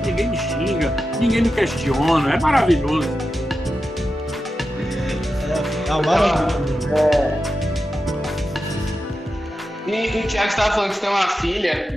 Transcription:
Already playing: A1 C3 G3 A3 C4 E4 G4 A4 C5 E5
0.04 open hi-hat, shaker
0.18 kick, open hi-hat, shaker
0.36 open hi-hat
0.49 C4 E4 G4 B4, shaker
0.66 open hi-hat, high conga, shaker
0.81 kick, open hi-hat, shaker
0.98 cross-stick
1.12 C4 E4 G4 A4 C5, low conga, low woodblock, shaker
1.30 E1 B4, open hi-hat, shaker
1.42 C4 E4 G4, kick, open hi-hat, shaker
1.47 B4
1.76 low conga, shaker
1.94 open hi-hat, low woodblock, shaker
2.08 A1 G5, kick, cross-stick, open hi-hat, low conga, shaker
2.40 E5, shaker
2.57 D5, open hi-hat, high conga, shaker
2.71 C5, kick, open hi-hat, shaker
2.88 open hi-hat, low woodblock
3.01 C4 E4 G4 B4, high conga, shaker
3.20 open hi-hat, low woodblock, shaker
3.34 A1 C5, kick, open hi-hat, shaker
3.51 cross-stick
3.64 B1 D3 F#3 A3 D4 F#4 A4 D5, low conga, shaker
3.83 open hi-hat, shaker
3.94 B1 D4 F#4, kick, open hi-hat, shaker
3.98 A4 D5
4.28 low conga, shaker
4.45 B4, open hi-hat, low woodblock, shaker
4.60 B1, kick, cross-stick, open hi-hat, low conga, shaker
4.91 C5, shaker
5.09 open hi-hat, shaker
5.23 D5, kick, open hi-hat, shaker
5.40 open hi-hat
5.54 D4 F#4 A4 B4, shaker
5.72 open hi-hat, high conga, shaker
5.86 A4, kick, open hi-hat, shaker
6.04 cross-stick
6.17 D4 F#4 A4 B4 D5, low conga, low woodblock, shaker
6.35 G1, open hi-hat, shaker
6.48 E3 G3 D4 E4 A4, kick, open hi-hat, shaker
6.53 B4
6.67 open hi-hat
6.81 high conga, low conga, shaker
6.98 open hi-hat, low woodblock, shaker
7.12 G1 E5, kick, cross-stick, open hi-hat, low conga, shaker
7.44 D5, shaker
7.62 open hi-hat, high conga, shaker
7.76 kick, open hi-hat, shaker
7.93 open hi-hat, low woodblock
8.06 D2 D4 E4 A4 B4, high conga, shaker
8.24 G1, open hi-hat, low woodblock, shaker
8.38 kick, open hi-hat, high conga, shaker
8.56 cross-stick, open hi-hat
8.69 D4 E4 A4 D5, low conga, shaker
8.87 open hi-hat, shaker
9.00 A2 E3 A3 C4 E4 G4 B4 F#5 F#6, shaker
9.05 B4
9.33 shaker
9.51 shaker
9.65 shaker
9.97 shaker
10.14 shaker
10.29 shaker

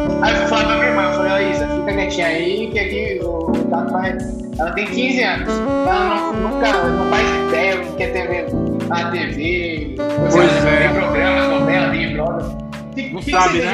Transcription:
Already playing: D3 E3 B3 F#4
0.05 D2 D3 F#3 E4 C#5
0.09 D4
2.34 F#4
2.64 A4
2.92 B4
3.19 C#5
3.47 B2 F#3 A3 C#4 D4
4.89 F#3 B3 C#4
5.47 A3
5.66 C#4
5.87 F#4
6.09 E4
6.31 A3
6.50 C#4
6.73 G4
6.82 E2 E3
6.87 G3 D4
6.93 F#5
7.72 G4
7.99 B4
8.27 C#5
8.53 A2 E3 G3 B3
8.57 C#5
9.99 D4
10.17 D2 D3 F#3
10.21 E4 C#5
11.14 C#4
11.58 D3 E3 A3 C#4
13.33 F#4

